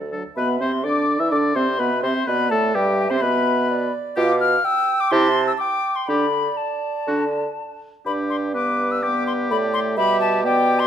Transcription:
Already playing: D2 D5
0.12 F#3 D4 A4
0.36 B2 B3 B4 E5 B5
0.60 C3 C4 C5 C6
0.84 D3 D4 D5 D6
1.19 E3 E4 E5 E6
1.31 D3 D4 D5 D6
1.54 C3 C4 C5 C6
1.79 B2 B3 B4 E5 B5
2.03 C3 C4 C5 C6
2.27 B2 B3 B4 D5 B5
2.50 A2 A3 A4 A5
2.75 G2 G3 G4 E5 G5
3.10 C3 C4 C5 C6
3.21 B2 B3 B4 B5
3.70 D5
4.16 B2 F4 G4 F5 D6
4.40 F6
4.64 G5 E6
5.00 D6
5.11 C3 E4 G4 A5 C6
5.47 E6
5.58 G5 D6
5.96 C6
6.07 D3 D4 G4 D5 B5
6.57 A5
7.07 D3 D4 F#4
8.06 G2 D4 G4 B5
8.30 C6
8.54 B3 B4 D6
8.91 E6
9.03 B3 G4 B4 D6
9.27 C6
9.51 A2 A3 D5 B5
9.74 C6
9.97 B2 G3 G4 E5 B5
10.21 A5
10.44 B3 G4 D5 G5
10.79 C6

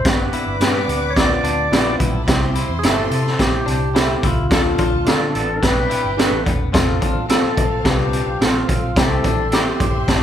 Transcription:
0.05 G1 B3 D4 G4 B4 D5 D6, kick, snare, closed hi-hat
0.33 E4, closed hi-hat
0.46 G1
0.59 G2 B3 D4 G4 B4 D5, snare, closed hi-hat
0.88 D2, closed hi-hat
1.10 C#5
1.16 A#3 D4 F4 D5, kick, snare, closed hi-hat
1.22 B3
1.44 D2 D4, closed hi-hat
1.71 A#1 B3 D4 E4 F4 G4 B4 D5, snare, closed hi-hat
1.86 D4 D5
1.94 E4 E5
1.99 B1 E4 F4 F5, kick, closed hi-hat
2.08 G4 G5
2.14 A4 A5
2.22 B4 B5
2.27 C2 C4 E4 G4 C5 C6, kick, snare, closed hi-hat
2.55 E4, closed hi-hat
2.69 E2
2.79 G#4
2.83 G1 C4 E4 G4 A4 C5 E5, snare, closed hi-hat
3.10 C3, closed hi-hat
3.26 snare
3.38 C4 E4 G4, kick, snare, closed hi-hat
3.42 G4
3.52 muted fingered electric bass stroke
3.66 C2 D4, closed hi-hat
3.94 C4 E4 G4 A4 C5 E5, snare, closed hi-hat
4.23 C#2 E4 F4, kick, closed hi-hat
4.50 D2 D4 F4 A4 A5, kick, snare, closed hi-hat
4.78 F4, kick, closed hi-hat
4.93 D2
5.05 D3 D4 F4 A4 D5, snare, closed hi-hat
5.09 A4
5.35 A1 B3 D4 A4, closed hi-hat
5.62 G1 D4 G4 B4 G5, kick, snare, closed hi-hat
5.77 B1
5.90 E4, closed hi-hat
6.04 G1
6.17 D4 G4 A4 B4 D5, snare, closed hi-hat
6.31 A1
6.45 E1 B3, kick, closed hi-hat
6.72 F1 C4 F4 A4 F5, kick, snare, closed hi-hat
7.01 A1 D4, kick, closed hi-hat
7.29 C4 F4 A4 C5, snare, closed hi-hat
7.43 muted fingered electric bass stroke
7.57 B1, kick, closed hi-hat
7.83 C2 C4 D4 F4 G4 B4, kick, snare, closed hi-hat
8.13 closed hi-hat
8.27 B1
8.40 A1 C4 F4 A4 C5, snare, closed hi-hat
8.68 B1 C4, kick, closed hi-hat
8.96 C2 C4 E4 G4 A4 E5 C6, kick, snare, closed hi-hat
9.24 A1 D4, kick, closed hi-hat
9.51 C4 E4 G4 A4 C5, snare, closed hi-hat
9.80 G1 G4, kick, closed hi-hat
10.06 G1 C4 D4 G4, kick, snare, closed hi-hat
10.14 E4

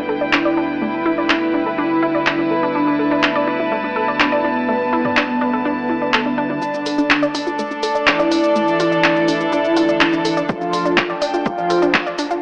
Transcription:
Already playing: D2 D3 G3 B3 D4 E4 A4 B4 G5
0.09 A4
0.21 D5
0.33 D4 E4, clap
0.45 D5
0.57 D4
0.81 A3
1.06 E4
1.18 D5
1.30 D4, clap
1.54 D4
1.66 A4
1.78 D4
2.02 E4
2.15 D5
2.27 D4, clap
2.39 D4
2.51 A4
2.63 D4
2.70 A5
2.75 D4
2.87 D4
2.99 A4
3.11 D4
3.23 D4, clap
3.35 D5
3.48 D4
3.60 E4
3.72 A3
3.84 D4
3.96 A4
4.08 D5
4.20 B3 D4, clap
4.32 D5
4.44 D4
4.68 A3
4.93 E4
5.05 D5, mid tom
5.17 D4, clap
5.41 D4
5.53 A4
5.65 D4
5.90 E4
6.02 D4
6.14 A4, clap
6.26 D4
6.38 D4
6.50 D4
6.62 D3 A3 D4 A4 D5 A5, shaker
6.74 D4, shaker
6.86 A4, open hi-hat, shaker
6.98 D4, shaker
7.05 D5
7.10 D4, clap, shaker
7.23 D5, shaker
7.35 D4, open hi-hat, shaker
7.47 F4, shaker
7.59 A3, shaker
7.71 D4, shaker
7.83 A4, open hi-hat, shaker
7.95 D5, shaker
8.07 E3 D4 E4, clap, shaker
8.19 D5, shaker
8.31 D4, open hi-hat, shaker
8.44 shaker
8.56 A3, shaker
8.68 shaker
8.80 F4, open hi-hat, shaker
8.92 D5, shaker
9.04 D4, clap, shaker
9.16 shaker
9.28 D4, open hi-hat, shaker
9.40 A4, shaker
9.52 D4, shaker
9.65 shaker
9.77 F4, open hi-hat, shaker
9.89 D5, shaker
10.01 D4, clap, shaker
10.13 D4, shaker
10.25 A4, open hi-hat, shaker
10.37 D4, shaker
10.49 F3 D4 F4, kick, shaker
10.61 D4, shaker
10.73 A4, open hi-hat, shaker
10.85 D4, shaker
10.95 D4 G5, kick, clap, shaker
11.10 D5, shaker
11.22 D4, open hi-hat, shaker
11.34 F4, shaker
11.46 F3 D4 F4, kick, shaker
11.58 D4, shaker
11.70 A4, open hi-hat, shaker
11.82 D4, shaker
11.94 D4, kick, clap, shaker
12.06 D5, shaker
12.18 D4, open hi-hat, shaker
12.31 F4, shaker

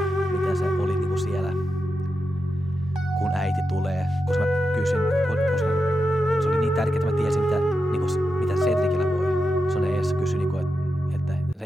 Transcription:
Already playing: F#2 C#3 G4
0.24 F#4
2.96 F#5
4.28 B4
4.95 A4
5.11 C#5
5.24 B4
5.37 C#5
5.48 B4
5.61 A4
7.10 G#4
7.72 F#4
8.61 D#5

